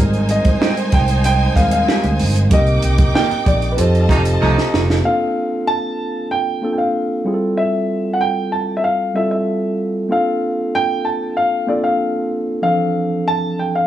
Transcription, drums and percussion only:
0, 0, Header, 1, 2, 480
1, 0, Start_track
1, 0, Tempo, 632244
1, 1908, Time_signature, 4, 2, 24, 8
1, 10527, End_track
2, 0, Start_track
2, 0, Title_t, "Drums"
2, 102, Note_on_c, 9, 42, 30
2, 178, Note_off_c, 9, 42, 0
2, 218, Note_on_c, 9, 42, 73
2, 294, Note_off_c, 9, 42, 0
2, 340, Note_on_c, 9, 42, 50
2, 343, Note_on_c, 9, 36, 93
2, 416, Note_off_c, 9, 42, 0
2, 419, Note_off_c, 9, 36, 0
2, 468, Note_on_c, 9, 38, 122
2, 544, Note_off_c, 9, 38, 0
2, 586, Note_on_c, 9, 42, 38
2, 662, Note_off_c, 9, 42, 0
2, 700, Note_on_c, 9, 42, 72
2, 704, Note_on_c, 9, 36, 107
2, 776, Note_off_c, 9, 42, 0
2, 780, Note_off_c, 9, 36, 0
2, 818, Note_on_c, 9, 42, 47
2, 894, Note_off_c, 9, 42, 0
2, 942, Note_on_c, 9, 42, 89
2, 1018, Note_off_c, 9, 42, 0
2, 1183, Note_on_c, 9, 36, 78
2, 1190, Note_on_c, 9, 42, 66
2, 1192, Note_on_c, 9, 38, 33
2, 1258, Note_off_c, 9, 36, 0
2, 1265, Note_off_c, 9, 42, 0
2, 1268, Note_off_c, 9, 38, 0
2, 1300, Note_on_c, 9, 42, 56
2, 1376, Note_off_c, 9, 42, 0
2, 1432, Note_on_c, 9, 38, 99
2, 1508, Note_off_c, 9, 38, 0
2, 1545, Note_on_c, 9, 42, 35
2, 1621, Note_off_c, 9, 42, 0
2, 1666, Note_on_c, 9, 46, 84
2, 1742, Note_off_c, 9, 46, 0
2, 1791, Note_on_c, 9, 42, 51
2, 1866, Note_off_c, 9, 42, 0
2, 1905, Note_on_c, 9, 42, 99
2, 1907, Note_on_c, 9, 36, 111
2, 1981, Note_off_c, 9, 42, 0
2, 1983, Note_off_c, 9, 36, 0
2, 2025, Note_on_c, 9, 42, 31
2, 2101, Note_off_c, 9, 42, 0
2, 2144, Note_on_c, 9, 42, 76
2, 2220, Note_off_c, 9, 42, 0
2, 2264, Note_on_c, 9, 42, 58
2, 2268, Note_on_c, 9, 36, 98
2, 2340, Note_off_c, 9, 42, 0
2, 2343, Note_off_c, 9, 36, 0
2, 2395, Note_on_c, 9, 38, 120
2, 2471, Note_off_c, 9, 38, 0
2, 2514, Note_on_c, 9, 42, 32
2, 2590, Note_off_c, 9, 42, 0
2, 2630, Note_on_c, 9, 36, 106
2, 2630, Note_on_c, 9, 42, 78
2, 2706, Note_off_c, 9, 36, 0
2, 2706, Note_off_c, 9, 42, 0
2, 2749, Note_on_c, 9, 42, 42
2, 2825, Note_off_c, 9, 42, 0
2, 2870, Note_on_c, 9, 42, 85
2, 2946, Note_off_c, 9, 42, 0
2, 2998, Note_on_c, 9, 42, 35
2, 3074, Note_off_c, 9, 42, 0
2, 3106, Note_on_c, 9, 36, 100
2, 3115, Note_on_c, 9, 42, 71
2, 3117, Note_on_c, 9, 38, 33
2, 3182, Note_off_c, 9, 36, 0
2, 3191, Note_off_c, 9, 42, 0
2, 3193, Note_off_c, 9, 38, 0
2, 3229, Note_on_c, 9, 42, 57
2, 3305, Note_off_c, 9, 42, 0
2, 3478, Note_on_c, 9, 38, 62
2, 3554, Note_off_c, 9, 38, 0
2, 3599, Note_on_c, 9, 38, 98
2, 3675, Note_off_c, 9, 38, 0
2, 3721, Note_on_c, 9, 38, 96
2, 3797, Note_off_c, 9, 38, 0
2, 10527, End_track
0, 0, End_of_file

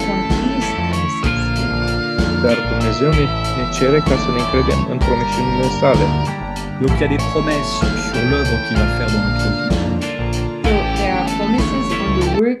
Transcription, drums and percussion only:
0, 0, Header, 1, 2, 480
1, 0, Start_track
1, 0, Tempo, 627615
1, 949, Time_signature, 6, 3, 24, 8
1, 9479, End_track
2, 0, Start_track
2, 0, Title_t, "Drums"
2, 228, Note_on_c, 9, 36, 69
2, 229, Note_on_c, 9, 42, 63
2, 234, Note_on_c, 9, 38, 99
2, 304, Note_off_c, 9, 36, 0
2, 306, Note_off_c, 9, 42, 0
2, 310, Note_off_c, 9, 38, 0
2, 469, Note_on_c, 9, 42, 50
2, 545, Note_off_c, 9, 42, 0
2, 712, Note_on_c, 9, 42, 57
2, 788, Note_off_c, 9, 42, 0
2, 947, Note_on_c, 9, 42, 68
2, 950, Note_on_c, 9, 36, 85
2, 1023, Note_off_c, 9, 42, 0
2, 1026, Note_off_c, 9, 36, 0
2, 1190, Note_on_c, 9, 42, 59
2, 1267, Note_off_c, 9, 42, 0
2, 1433, Note_on_c, 9, 42, 48
2, 1510, Note_off_c, 9, 42, 0
2, 1671, Note_on_c, 9, 36, 60
2, 1671, Note_on_c, 9, 42, 73
2, 1676, Note_on_c, 9, 38, 92
2, 1747, Note_off_c, 9, 36, 0
2, 1748, Note_off_c, 9, 42, 0
2, 1752, Note_off_c, 9, 38, 0
2, 1905, Note_on_c, 9, 42, 54
2, 1981, Note_off_c, 9, 42, 0
2, 2147, Note_on_c, 9, 42, 58
2, 2224, Note_off_c, 9, 42, 0
2, 2390, Note_on_c, 9, 36, 88
2, 2390, Note_on_c, 9, 42, 76
2, 2467, Note_off_c, 9, 36, 0
2, 2467, Note_off_c, 9, 42, 0
2, 2633, Note_on_c, 9, 42, 62
2, 2710, Note_off_c, 9, 42, 0
2, 2871, Note_on_c, 9, 42, 57
2, 2948, Note_off_c, 9, 42, 0
2, 3107, Note_on_c, 9, 42, 71
2, 3110, Note_on_c, 9, 36, 64
2, 3111, Note_on_c, 9, 38, 91
2, 3183, Note_off_c, 9, 42, 0
2, 3186, Note_off_c, 9, 36, 0
2, 3188, Note_off_c, 9, 38, 0
2, 3356, Note_on_c, 9, 42, 57
2, 3432, Note_off_c, 9, 42, 0
2, 3597, Note_on_c, 9, 42, 55
2, 3674, Note_off_c, 9, 42, 0
2, 3830, Note_on_c, 9, 36, 104
2, 3834, Note_on_c, 9, 42, 74
2, 3907, Note_off_c, 9, 36, 0
2, 3911, Note_off_c, 9, 42, 0
2, 4068, Note_on_c, 9, 42, 58
2, 4144, Note_off_c, 9, 42, 0
2, 4305, Note_on_c, 9, 42, 55
2, 4381, Note_off_c, 9, 42, 0
2, 4542, Note_on_c, 9, 42, 67
2, 4544, Note_on_c, 9, 36, 63
2, 4547, Note_on_c, 9, 38, 99
2, 4618, Note_off_c, 9, 42, 0
2, 4620, Note_off_c, 9, 36, 0
2, 4623, Note_off_c, 9, 38, 0
2, 4780, Note_on_c, 9, 42, 49
2, 4857, Note_off_c, 9, 42, 0
2, 5017, Note_on_c, 9, 42, 55
2, 5093, Note_off_c, 9, 42, 0
2, 5258, Note_on_c, 9, 42, 73
2, 5263, Note_on_c, 9, 36, 86
2, 5335, Note_off_c, 9, 42, 0
2, 5339, Note_off_c, 9, 36, 0
2, 5501, Note_on_c, 9, 42, 57
2, 5577, Note_off_c, 9, 42, 0
2, 5742, Note_on_c, 9, 42, 56
2, 5819, Note_off_c, 9, 42, 0
2, 5979, Note_on_c, 9, 42, 67
2, 5981, Note_on_c, 9, 36, 71
2, 5984, Note_on_c, 9, 38, 95
2, 6055, Note_off_c, 9, 42, 0
2, 6058, Note_off_c, 9, 36, 0
2, 6060, Note_off_c, 9, 38, 0
2, 6226, Note_on_c, 9, 42, 52
2, 6302, Note_off_c, 9, 42, 0
2, 6461, Note_on_c, 9, 42, 59
2, 6537, Note_off_c, 9, 42, 0
2, 6699, Note_on_c, 9, 42, 74
2, 6702, Note_on_c, 9, 36, 100
2, 6776, Note_off_c, 9, 42, 0
2, 6778, Note_off_c, 9, 36, 0
2, 6946, Note_on_c, 9, 42, 63
2, 7022, Note_off_c, 9, 42, 0
2, 7182, Note_on_c, 9, 42, 54
2, 7259, Note_off_c, 9, 42, 0
2, 7421, Note_on_c, 9, 36, 70
2, 7422, Note_on_c, 9, 42, 75
2, 7426, Note_on_c, 9, 38, 96
2, 7498, Note_off_c, 9, 36, 0
2, 7498, Note_off_c, 9, 42, 0
2, 7503, Note_off_c, 9, 38, 0
2, 7659, Note_on_c, 9, 42, 61
2, 7736, Note_off_c, 9, 42, 0
2, 7897, Note_on_c, 9, 42, 59
2, 7974, Note_off_c, 9, 42, 0
2, 8139, Note_on_c, 9, 42, 73
2, 8140, Note_on_c, 9, 36, 101
2, 8215, Note_off_c, 9, 42, 0
2, 8216, Note_off_c, 9, 36, 0
2, 8382, Note_on_c, 9, 42, 58
2, 8458, Note_off_c, 9, 42, 0
2, 8622, Note_on_c, 9, 42, 57
2, 8699, Note_off_c, 9, 42, 0
2, 8858, Note_on_c, 9, 42, 76
2, 8859, Note_on_c, 9, 36, 64
2, 8863, Note_on_c, 9, 38, 88
2, 8935, Note_off_c, 9, 42, 0
2, 8936, Note_off_c, 9, 36, 0
2, 8939, Note_off_c, 9, 38, 0
2, 9097, Note_on_c, 9, 42, 53
2, 9174, Note_off_c, 9, 42, 0
2, 9338, Note_on_c, 9, 42, 56
2, 9415, Note_off_c, 9, 42, 0
2, 9479, End_track
0, 0, End_of_file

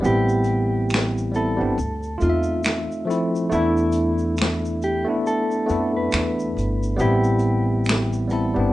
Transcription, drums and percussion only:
0, 0, Header, 1, 2, 480
1, 0, Start_track
1, 0, Key_signature, 0, "minor"
1, 0, Tempo, 869565
1, 18, Time_signature, 4, 2, 24, 8
1, 4817, End_track
2, 0, Start_track
2, 0, Title_t, "Drums"
2, 23, Note_on_c, 9, 82, 62
2, 79, Note_off_c, 9, 82, 0
2, 159, Note_on_c, 9, 82, 44
2, 215, Note_off_c, 9, 82, 0
2, 242, Note_on_c, 9, 42, 63
2, 242, Note_on_c, 9, 82, 49
2, 297, Note_off_c, 9, 42, 0
2, 297, Note_off_c, 9, 82, 0
2, 494, Note_on_c, 9, 82, 60
2, 499, Note_on_c, 9, 26, 68
2, 520, Note_off_c, 9, 26, 0
2, 520, Note_on_c, 9, 26, 97
2, 521, Note_on_c, 9, 38, 115
2, 550, Note_off_c, 9, 82, 0
2, 575, Note_off_c, 9, 26, 0
2, 576, Note_off_c, 9, 38, 0
2, 650, Note_on_c, 9, 82, 50
2, 706, Note_off_c, 9, 82, 0
2, 741, Note_on_c, 9, 42, 54
2, 741, Note_on_c, 9, 82, 41
2, 796, Note_off_c, 9, 42, 0
2, 796, Note_off_c, 9, 82, 0
2, 986, Note_on_c, 9, 82, 64
2, 1041, Note_off_c, 9, 82, 0
2, 1120, Note_on_c, 9, 82, 46
2, 1176, Note_off_c, 9, 82, 0
2, 1218, Note_on_c, 9, 42, 60
2, 1218, Note_on_c, 9, 82, 48
2, 1273, Note_off_c, 9, 42, 0
2, 1273, Note_off_c, 9, 82, 0
2, 1342, Note_on_c, 9, 82, 52
2, 1397, Note_off_c, 9, 82, 0
2, 1454, Note_on_c, 9, 82, 62
2, 1460, Note_on_c, 9, 26, 73
2, 1468, Note_off_c, 9, 26, 0
2, 1468, Note_on_c, 9, 26, 108
2, 1468, Note_on_c, 9, 38, 127
2, 1509, Note_off_c, 9, 82, 0
2, 1523, Note_off_c, 9, 26, 0
2, 1523, Note_off_c, 9, 38, 0
2, 1609, Note_on_c, 9, 82, 47
2, 1665, Note_off_c, 9, 82, 0
2, 1713, Note_on_c, 9, 42, 77
2, 1713, Note_on_c, 9, 82, 53
2, 1769, Note_off_c, 9, 42, 0
2, 1769, Note_off_c, 9, 82, 0
2, 1852, Note_on_c, 9, 82, 52
2, 1907, Note_off_c, 9, 82, 0
2, 1941, Note_on_c, 9, 82, 62
2, 1996, Note_off_c, 9, 82, 0
2, 2081, Note_on_c, 9, 82, 46
2, 2137, Note_off_c, 9, 82, 0
2, 2164, Note_on_c, 9, 42, 71
2, 2164, Note_on_c, 9, 82, 49
2, 2219, Note_off_c, 9, 42, 0
2, 2219, Note_off_c, 9, 82, 0
2, 2309, Note_on_c, 9, 82, 48
2, 2364, Note_off_c, 9, 82, 0
2, 2412, Note_on_c, 9, 82, 63
2, 2419, Note_on_c, 9, 26, 72
2, 2438, Note_off_c, 9, 26, 0
2, 2438, Note_on_c, 9, 26, 103
2, 2438, Note_on_c, 9, 38, 115
2, 2467, Note_off_c, 9, 82, 0
2, 2493, Note_off_c, 9, 26, 0
2, 2493, Note_off_c, 9, 38, 0
2, 2568, Note_on_c, 9, 82, 50
2, 2623, Note_off_c, 9, 82, 0
2, 2661, Note_on_c, 9, 42, 55
2, 2661, Note_on_c, 9, 82, 41
2, 2716, Note_off_c, 9, 42, 0
2, 2716, Note_off_c, 9, 82, 0
2, 2907, Note_on_c, 9, 82, 62
2, 2962, Note_off_c, 9, 82, 0
2, 3041, Note_on_c, 9, 82, 46
2, 3097, Note_off_c, 9, 82, 0
2, 3141, Note_on_c, 9, 42, 61
2, 3141, Note_on_c, 9, 82, 48
2, 3196, Note_off_c, 9, 42, 0
2, 3196, Note_off_c, 9, 82, 0
2, 3375, Note_on_c, 9, 82, 60
2, 3381, Note_on_c, 9, 26, 74
2, 3389, Note_off_c, 9, 26, 0
2, 3389, Note_on_c, 9, 26, 109
2, 3390, Note_on_c, 9, 38, 120
2, 3431, Note_off_c, 9, 82, 0
2, 3444, Note_off_c, 9, 26, 0
2, 3445, Note_off_c, 9, 38, 0
2, 3530, Note_on_c, 9, 82, 50
2, 3586, Note_off_c, 9, 82, 0
2, 3633, Note_on_c, 9, 42, 72
2, 3633, Note_on_c, 9, 82, 53
2, 3688, Note_off_c, 9, 42, 0
2, 3688, Note_off_c, 9, 82, 0
2, 3770, Note_on_c, 9, 82, 54
2, 3825, Note_off_c, 9, 82, 0
2, 3858, Note_on_c, 9, 82, 63
2, 3913, Note_off_c, 9, 82, 0
2, 3995, Note_on_c, 9, 82, 46
2, 4051, Note_off_c, 9, 82, 0
2, 4078, Note_on_c, 9, 42, 66
2, 4078, Note_on_c, 9, 82, 46
2, 4133, Note_off_c, 9, 42, 0
2, 4133, Note_off_c, 9, 82, 0
2, 4331, Note_on_c, 9, 82, 63
2, 4340, Note_on_c, 9, 26, 73
2, 4357, Note_off_c, 9, 26, 0
2, 4357, Note_on_c, 9, 26, 103
2, 4358, Note_on_c, 9, 38, 123
2, 4387, Note_off_c, 9, 82, 0
2, 4412, Note_off_c, 9, 26, 0
2, 4413, Note_off_c, 9, 38, 0
2, 4487, Note_on_c, 9, 82, 52
2, 4542, Note_off_c, 9, 82, 0
2, 4580, Note_on_c, 9, 42, 57
2, 4580, Note_on_c, 9, 82, 39
2, 4635, Note_off_c, 9, 42, 0
2, 4635, Note_off_c, 9, 82, 0
2, 4817, End_track
0, 0, End_of_file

